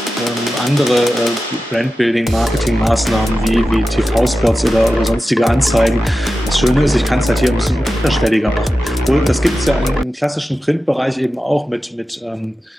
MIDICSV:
0, 0, Header, 1, 3, 480
1, 0, Start_track
1, 0, Tempo, 400000
1, 800, Time_signature, 4, 2, 24, 8
1, 12037, End_track
2, 0, Start_track
2, 0, Title_t, "Wobble bass"
2, 0, Program_c, 0, 39
2, 2720, Note_on_c, 0, 33, 102
2, 2941, Note_off_c, 0, 33, 0
2, 2960, Note_on_c, 0, 33, 98
2, 3181, Note_off_c, 0, 33, 0
2, 3200, Note_on_c, 0, 33, 100
2, 3661, Note_off_c, 0, 33, 0
2, 3680, Note_on_c, 0, 33, 103
2, 3901, Note_off_c, 0, 33, 0
2, 3921, Note_on_c, 0, 28, 96
2, 4382, Note_off_c, 0, 28, 0
2, 4400, Note_on_c, 0, 33, 100
2, 5101, Note_off_c, 0, 33, 0
2, 5120, Note_on_c, 0, 33, 98
2, 5581, Note_off_c, 0, 33, 0
2, 5600, Note_on_c, 0, 28, 101
2, 5703, Note_off_c, 0, 28, 0
2, 5723, Note_on_c, 0, 33, 99
2, 6183, Note_off_c, 0, 33, 0
2, 6560, Note_on_c, 0, 33, 102
2, 6781, Note_off_c, 0, 33, 0
2, 6800, Note_on_c, 0, 33, 98
2, 7021, Note_off_c, 0, 33, 0
2, 7039, Note_on_c, 0, 33, 98
2, 7501, Note_off_c, 0, 33, 0
2, 7520, Note_on_c, 0, 33, 96
2, 7741, Note_off_c, 0, 33, 0
2, 7760, Note_on_c, 0, 28, 91
2, 8221, Note_off_c, 0, 28, 0
2, 8239, Note_on_c, 0, 33, 97
2, 8941, Note_off_c, 0, 33, 0
2, 8959, Note_on_c, 0, 33, 100
2, 9421, Note_off_c, 0, 33, 0
2, 9439, Note_on_c, 0, 33, 98
2, 9901, Note_off_c, 0, 33, 0
2, 10159, Note_on_c, 0, 33, 98
2, 10381, Note_off_c, 0, 33, 0
2, 10399, Note_on_c, 0, 35, 103
2, 10621, Note_off_c, 0, 35, 0
2, 10639, Note_on_c, 0, 35, 97
2, 10861, Note_off_c, 0, 35, 0
2, 10878, Note_on_c, 0, 35, 98
2, 11340, Note_off_c, 0, 35, 0
2, 11359, Note_on_c, 0, 35, 97
2, 11581, Note_off_c, 0, 35, 0
2, 11598, Note_on_c, 0, 29, 94
2, 12037, Note_off_c, 0, 29, 0
2, 12037, End_track
3, 0, Start_track
3, 0, Title_t, "Drums"
3, 81, Note_on_c, 9, 38, 98
3, 81, Note_on_c, 9, 42, 54
3, 201, Note_off_c, 9, 38, 0
3, 201, Note_off_c, 9, 42, 0
3, 203, Note_on_c, 9, 38, 84
3, 320, Note_off_c, 9, 38, 0
3, 320, Note_on_c, 9, 36, 101
3, 320, Note_on_c, 9, 38, 99
3, 320, Note_on_c, 9, 42, 79
3, 440, Note_off_c, 9, 36, 0
3, 440, Note_off_c, 9, 38, 0
3, 440, Note_off_c, 9, 42, 0
3, 443, Note_on_c, 9, 38, 89
3, 560, Note_off_c, 9, 38, 0
3, 560, Note_on_c, 9, 38, 102
3, 680, Note_off_c, 9, 38, 0
3, 684, Note_on_c, 9, 38, 93
3, 800, Note_on_c, 9, 36, 100
3, 801, Note_off_c, 9, 38, 0
3, 801, Note_on_c, 9, 38, 103
3, 801, Note_on_c, 9, 42, 86
3, 920, Note_off_c, 9, 36, 0
3, 921, Note_off_c, 9, 38, 0
3, 921, Note_off_c, 9, 42, 0
3, 924, Note_on_c, 9, 38, 92
3, 924, Note_on_c, 9, 42, 37
3, 1040, Note_off_c, 9, 38, 0
3, 1040, Note_off_c, 9, 42, 0
3, 1040, Note_on_c, 9, 38, 110
3, 1040, Note_on_c, 9, 42, 60
3, 1160, Note_off_c, 9, 38, 0
3, 1160, Note_off_c, 9, 42, 0
3, 1163, Note_on_c, 9, 38, 95
3, 1163, Note_on_c, 9, 42, 40
3, 1280, Note_off_c, 9, 38, 0
3, 1280, Note_off_c, 9, 42, 0
3, 1280, Note_on_c, 9, 36, 99
3, 1280, Note_on_c, 9, 38, 107
3, 1280, Note_on_c, 9, 42, 84
3, 1400, Note_off_c, 9, 36, 0
3, 1400, Note_off_c, 9, 38, 0
3, 1400, Note_off_c, 9, 42, 0
3, 1403, Note_on_c, 9, 38, 96
3, 1520, Note_off_c, 9, 38, 0
3, 1520, Note_on_c, 9, 38, 104
3, 1520, Note_on_c, 9, 42, 57
3, 1640, Note_off_c, 9, 38, 0
3, 1640, Note_off_c, 9, 42, 0
3, 1642, Note_on_c, 9, 38, 93
3, 1762, Note_off_c, 9, 38, 0
3, 2720, Note_on_c, 9, 36, 117
3, 2720, Note_on_c, 9, 42, 86
3, 2720, Note_on_c, 9, 49, 103
3, 2840, Note_off_c, 9, 36, 0
3, 2840, Note_off_c, 9, 42, 0
3, 2840, Note_off_c, 9, 49, 0
3, 2961, Note_on_c, 9, 37, 66
3, 2961, Note_on_c, 9, 42, 56
3, 3081, Note_off_c, 9, 37, 0
3, 3081, Note_off_c, 9, 42, 0
3, 3084, Note_on_c, 9, 42, 40
3, 3201, Note_off_c, 9, 42, 0
3, 3201, Note_on_c, 9, 42, 86
3, 3321, Note_off_c, 9, 42, 0
3, 3440, Note_on_c, 9, 36, 112
3, 3440, Note_on_c, 9, 42, 58
3, 3560, Note_off_c, 9, 36, 0
3, 3560, Note_off_c, 9, 42, 0
3, 3681, Note_on_c, 9, 38, 119
3, 3681, Note_on_c, 9, 39, 89
3, 3681, Note_on_c, 9, 42, 85
3, 3801, Note_off_c, 9, 38, 0
3, 3801, Note_off_c, 9, 39, 0
3, 3801, Note_off_c, 9, 42, 0
3, 3920, Note_on_c, 9, 42, 56
3, 4040, Note_off_c, 9, 42, 0
3, 4160, Note_on_c, 9, 42, 82
3, 4280, Note_off_c, 9, 42, 0
3, 4283, Note_on_c, 9, 37, 53
3, 4403, Note_off_c, 9, 37, 0
3, 4641, Note_on_c, 9, 42, 82
3, 4761, Note_off_c, 9, 42, 0
3, 4881, Note_on_c, 9, 42, 56
3, 5001, Note_off_c, 9, 42, 0
3, 5004, Note_on_c, 9, 42, 38
3, 5121, Note_off_c, 9, 42, 0
3, 5121, Note_on_c, 9, 42, 84
3, 5241, Note_off_c, 9, 42, 0
3, 5360, Note_on_c, 9, 36, 110
3, 5361, Note_on_c, 9, 42, 56
3, 5480, Note_off_c, 9, 36, 0
3, 5481, Note_off_c, 9, 42, 0
3, 5601, Note_on_c, 9, 38, 123
3, 5601, Note_on_c, 9, 39, 92
3, 5601, Note_on_c, 9, 42, 79
3, 5721, Note_off_c, 9, 38, 0
3, 5721, Note_off_c, 9, 39, 0
3, 5721, Note_off_c, 9, 42, 0
3, 5724, Note_on_c, 9, 37, 51
3, 5841, Note_on_c, 9, 42, 54
3, 5844, Note_off_c, 9, 37, 0
3, 5961, Note_off_c, 9, 42, 0
3, 5964, Note_on_c, 9, 37, 61
3, 6081, Note_on_c, 9, 42, 79
3, 6084, Note_off_c, 9, 37, 0
3, 6201, Note_off_c, 9, 42, 0
3, 6444, Note_on_c, 9, 37, 80
3, 6560, Note_on_c, 9, 36, 125
3, 6560, Note_on_c, 9, 42, 76
3, 6564, Note_off_c, 9, 37, 0
3, 6680, Note_off_c, 9, 36, 0
3, 6680, Note_off_c, 9, 42, 0
3, 6800, Note_on_c, 9, 37, 62
3, 6800, Note_on_c, 9, 42, 56
3, 6920, Note_off_c, 9, 37, 0
3, 6920, Note_off_c, 9, 42, 0
3, 6923, Note_on_c, 9, 42, 36
3, 7040, Note_off_c, 9, 42, 0
3, 7040, Note_on_c, 9, 42, 78
3, 7160, Note_off_c, 9, 42, 0
3, 7280, Note_on_c, 9, 36, 110
3, 7280, Note_on_c, 9, 42, 53
3, 7400, Note_off_c, 9, 36, 0
3, 7400, Note_off_c, 9, 42, 0
3, 7520, Note_on_c, 9, 38, 120
3, 7520, Note_on_c, 9, 39, 93
3, 7520, Note_on_c, 9, 42, 75
3, 7640, Note_off_c, 9, 38, 0
3, 7640, Note_off_c, 9, 39, 0
3, 7640, Note_off_c, 9, 42, 0
3, 7760, Note_on_c, 9, 42, 51
3, 7880, Note_off_c, 9, 42, 0
3, 8000, Note_on_c, 9, 42, 79
3, 8120, Note_off_c, 9, 42, 0
3, 8122, Note_on_c, 9, 37, 53
3, 8242, Note_off_c, 9, 37, 0
3, 8479, Note_on_c, 9, 42, 78
3, 8599, Note_off_c, 9, 42, 0
3, 8719, Note_on_c, 9, 42, 53
3, 8839, Note_off_c, 9, 42, 0
3, 8842, Note_on_c, 9, 42, 37
3, 8960, Note_off_c, 9, 42, 0
3, 8960, Note_on_c, 9, 42, 75
3, 9080, Note_off_c, 9, 42, 0
3, 9200, Note_on_c, 9, 36, 111
3, 9200, Note_on_c, 9, 42, 50
3, 9320, Note_off_c, 9, 36, 0
3, 9320, Note_off_c, 9, 42, 0
3, 9439, Note_on_c, 9, 38, 126
3, 9439, Note_on_c, 9, 39, 88
3, 9439, Note_on_c, 9, 42, 73
3, 9559, Note_off_c, 9, 38, 0
3, 9559, Note_off_c, 9, 39, 0
3, 9559, Note_off_c, 9, 42, 0
3, 9562, Note_on_c, 9, 37, 54
3, 9679, Note_on_c, 9, 42, 50
3, 9682, Note_off_c, 9, 37, 0
3, 9799, Note_off_c, 9, 42, 0
3, 9802, Note_on_c, 9, 37, 59
3, 9918, Note_on_c, 9, 42, 76
3, 9922, Note_off_c, 9, 37, 0
3, 10038, Note_off_c, 9, 42, 0
3, 10282, Note_on_c, 9, 37, 79
3, 10399, Note_on_c, 9, 36, 121
3, 10399, Note_on_c, 9, 42, 77
3, 10402, Note_off_c, 9, 37, 0
3, 10519, Note_off_c, 9, 36, 0
3, 10519, Note_off_c, 9, 42, 0
3, 10639, Note_on_c, 9, 37, 64
3, 10639, Note_on_c, 9, 42, 54
3, 10759, Note_off_c, 9, 37, 0
3, 10759, Note_off_c, 9, 42, 0
3, 10762, Note_on_c, 9, 42, 37
3, 10879, Note_off_c, 9, 42, 0
3, 10879, Note_on_c, 9, 42, 77
3, 10999, Note_off_c, 9, 42, 0
3, 11118, Note_on_c, 9, 42, 52
3, 11119, Note_on_c, 9, 36, 105
3, 11238, Note_off_c, 9, 42, 0
3, 11239, Note_off_c, 9, 36, 0
3, 11358, Note_on_c, 9, 38, 117
3, 11358, Note_on_c, 9, 39, 83
3, 11358, Note_on_c, 9, 42, 75
3, 11478, Note_off_c, 9, 38, 0
3, 11478, Note_off_c, 9, 39, 0
3, 11478, Note_off_c, 9, 42, 0
3, 11599, Note_on_c, 9, 42, 51
3, 11719, Note_off_c, 9, 42, 0
3, 11839, Note_on_c, 9, 42, 72
3, 11959, Note_off_c, 9, 42, 0
3, 11962, Note_on_c, 9, 37, 56
3, 12037, Note_off_c, 9, 37, 0
3, 12037, End_track
0, 0, End_of_file